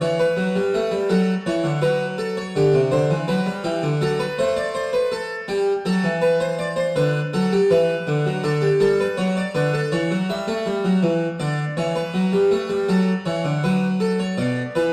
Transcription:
0.01 E3 C#5
0.19 B4
0.37 F#3
0.56 G3
0.74 A3
0.91 G3
1.09 F#3 A4
1.46 E3 C#5
1.64 D3
1.81 F#3 B4
2.18 A4
2.37 C#5
2.56 D3 G4
2.74 C3
2.92 D3 C5
3.11 E3
3.28 F#3 B4
3.46 G3
3.64 E3 G4
3.83 D3
4.01 F#3 A4
4.19 B4
4.39 A3 C5
4.57 D5
4.75 C5
4.93 B4
5.12 A4
5.48 G3 G4
5.85 F#3 A4
6.04 E3
6.22 B4
6.40 C5
6.59 D5
6.76 C5
6.96 D3 B4
7.33 F#3 A4
7.52 G4
7.71 E3 B4
8.07 D3
8.26 F#3
8.44 D3 A4
8.62 G4
8.80 G3 A4
9.00 B4
9.17 F#3 C#5
9.37 D5
9.55 D3 B4
9.74 A4
9.92 E3 C#5
10.11 F#3
10.30 G3 E5
10.47 A3
10.66 G3
10.84 F#3
11.03 E3
11.40 D3 D5
11.77 E3 C#5
11.96 B4
12.14 F#3
12.33 G3
12.51 A3
12.69 G3
12.88 F#3 A4
13.26 E3 C#5
13.44 D3
13.64 F#3 B4
14.00 A4
14.20 C#5
14.38 B2 D5
14.75 E3 B4

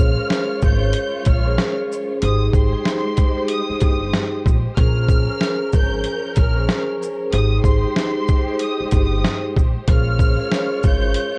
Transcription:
Already playing: A#1 G#3 C#4 F4 G#4 A#4 C5 C#5 F6
0.18 C#4 G#4 A#4 C5
0.30 C#4 G#4 A#4 C5, snare, closed hi-hat
0.62 G#1 G6, kick, shaker
0.93 closed hi-hat
1.25 A#1 F6, kick, closed hi-hat, shaker
1.45 C#4 G#4 A#4 C5
1.58 C#4 G#4 A#4 C5, snare, closed hi-hat
1.90 C#4 G#4 A#4 C5, shaker
2.22 G#1 G#3 D#4 G4 G#4 C5 D#6, closed hi-hat
2.53 G#1 C6, kick, shaker
2.72 D#4 G4 G#4 C5
2.85 snare, closed hi-hat
3.17 kick, closed hi-hat, shaker
3.37 D#4 G4 G#4 C5
3.48 D#6, closed hi-hat
3.70 muted upright bass stroke
3.80 G1 D#6, kick, closed hi-hat, shaker
4.13 snare, closed hi-hat
4.46 A#1, kick, shaker
4.75 A#1 F3 C#4 G#4 A#4 C5 F6, kick, closed hi-hat
5.09 kick, shaker
5.28 C#4 G#4 A#4 C5
5.40 C#4 G#4 A#4 C5, snare, closed hi-hat
5.73 G#1 G6, kick, shaker
6.04 closed hi-hat
6.36 A#1 F6, kick, closed hi-hat, shaker
6.56 C#4 G#4 A#4 C5
6.69 C#4 G#4 A#4 C5, snare, closed hi-hat
7.00 C#4 G#4 A#4 C5, shaker
7.32 G#1 G#3 D#4 G4 G#4 C5 D#6, closed hi-hat
7.62 G#1 C6, kick, shaker
7.83 D#4 G4 G#4 C5
7.96 snare, closed hi-hat
8.28 kick, shaker
8.47 D#4 G4 G#4 C5
8.59 D#6, closed hi-hat
8.81 muted upright bass stroke
8.90 G1 D#6, kick, closed hi-hat, shaker
9.24 snare, closed hi-hat
9.56 A#1, kick, shaker
9.88 A#1 G#3 C#4 F4 G#4 A#4 C5 C#5 F6, kick, closed hi-hat
10.19 kick, shaker
10.39 C#4 G#4 A#4 C5
10.51 C#4 G#4 A#4 C5, snare, closed hi-hat
10.83 G#1 G6, kick, shaker
11.14 closed hi-hat

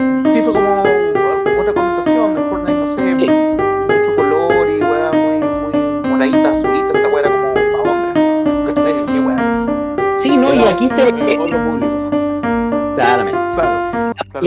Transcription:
Already playing: C4
0.25 D#4
0.55 G4
0.85 G#4
1.15 G4
1.46 G#4
1.76 F4
2.06 D#4
2.37 D4
2.68 D4
2.98 C4
3.28 D#4
3.59 G4
3.89 G#4
4.18 G4
4.50 G#4
4.81 F4
5.13 D#4
5.42 D4
5.73 D4
6.04 C4
6.33 D#4
6.64 G4
6.94 G#4
7.25 G4
7.56 G#4
7.85 F4
8.15 D#4
8.46 D4
8.77 D4
9.08 C4
9.38 A#3
9.68 D4
9.98 G4
10.29 F4
10.59 F4
10.90 A#3
11.21 D4
11.51 A#3
11.82 D4
12.12 D4
12.43 A#3
12.72 D4
13.03 G4
13.33 F4
13.63 F4
13.93 A#3

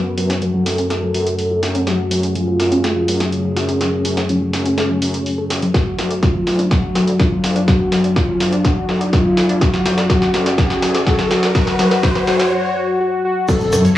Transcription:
Already playing: F#2 A3 C#4 F#4 B4
0.18 F#2 F#3, open hi-hat
0.30 C#5, snare, closed hi-hat
0.42 F#3 A4, closed hi-hat
0.54 F#3
0.66 F#2, snare, open hi-hat
0.78 C#4, closed hi-hat
0.90 A3, snare, closed hi-hat
1.03 F#3
1.15 F#2, open hi-hat
1.27 closed hi-hat
1.39 open hi-hat
1.51 F#3
1.63 F#2 F#4, snare, open hi-hat
1.75 C#4, closed hi-hat
1.87 F#3 F#4 G#4, snare, closed hi-hat
2.11 F#2 F#3, open hi-hat
2.23 C#5, closed hi-hat
2.36 F#3 F4, closed hi-hat
2.48 F#3
2.60 F#2, snare, open hi-hat
2.72 C#4, closed hi-hat
2.84 A3, snare, closed hi-hat
2.96 F#3
3.08 F#2, open hi-hat
3.20 snare, closed hi-hat
3.32 C#4, closed hi-hat
3.44 F#3
3.56 F#2 F#4, snare, open hi-hat
3.69 C#4, closed hi-hat
3.81 F#3, snare, closed hi-hat
4.05 F#2 F#3, open hi-hat
4.17 C#5, snare, closed hi-hat
4.29 F#3 C#4, closed hi-hat
4.41 F#3
4.53 F#2, snare, open hi-hat
4.65 C#4, closed hi-hat
4.77 A3, snare, closed hi-hat
4.90 F#3
5.02 F#2, open hi-hat
5.14 closed hi-hat
5.26 open hi-hat
5.38 A4
5.50 F#1 F#4, snare, open hi-hat
5.62 F#3, closed hi-hat
5.74 F#3 D4 F#4, kick, snare, closed hi-hat, riser
5.98 D2 F#3, snare, open hi-hat
6.11 D5, closed hi-hat
6.23 F#3 F4, kick, snare, closed hi-hat
6.35 F#3
6.47 D2, snare, open hi-hat
6.59 D4, closed hi-hat
6.71 F#3 F#4, kick, snare, closed hi-hat
6.95 D2 F#3, snare, open hi-hat
7.07 D5, closed hi-hat
7.19 F#3 F4, kick, snare, closed hi-hat
7.32 F#3
7.44 D2, snare, open hi-hat
7.56 D4, closed hi-hat
7.68 F#3 F#4, kick, snare, closed hi-hat
7.92 D2 F#3, snare, open hi-hat
8.04 D5, closed hi-hat
8.16 F#3 F4, kick, snare, closed hi-hat
8.28 F#3
8.40 D2, snare, open hi-hat
8.52 D4, closed hi-hat
8.65 F#3 F#4, kick, snare, closed hi-hat
8.89 D2 F#3, snare, open hi-hat
9.01 D5, closed hi-hat
9.13 F#3 F4, kick, snare, open hi-hat
9.25 F#3
9.37 D2, snare, open hi-hat
9.49 D4, closed hi-hat
9.61 F#3 C#4 F#4, kick, snare, closed hi-hat
9.74 snare
9.86 D2 F#3, snare, open hi-hat
9.98 D5, snare, closed hi-hat
10.10 F#3 F#4, kick, snare, closed hi-hat
10.22 snare
10.34 D2 F#3, snare, open hi-hat
10.46 D5, snare, closed hi-hat
10.58 F#3 F#4, kick, snare, closed hi-hat
10.70 snare
10.82 D2 F#3, snare, open hi-hat
10.95 D5, snare, closed hi-hat
11.07 F#3 F#4, kick, snare, closed hi-hat
11.19 snare
11.31 D2 F#3, snare, open hi-hat
11.43 D5, snare, closed hi-hat
11.55 F#3 F#4, kick, snare, closed hi-hat
11.67 snare
11.79 D2 F#3 F#4, snare, open hi-hat
11.91 snare, closed hi-hat
12.03 F#3 F#4, kick, snare, closed hi-hat
12.15 snare
12.27 D2 F#3 F#4, snare, open hi-hat
12.40 snare, closed hi-hat
12.52 F#4
12.76 F#4
13.00 F#4
13.25 F#4
13.48 F#3 A3 C#4 A4, kick, cross-stick, closed hi-hat, crash, impact, shaker
13.60 shaker
13.72 F#2 F#3, cross-stick, open hi-hat, shaker
13.85 C#5, closed hi-hat, shaker

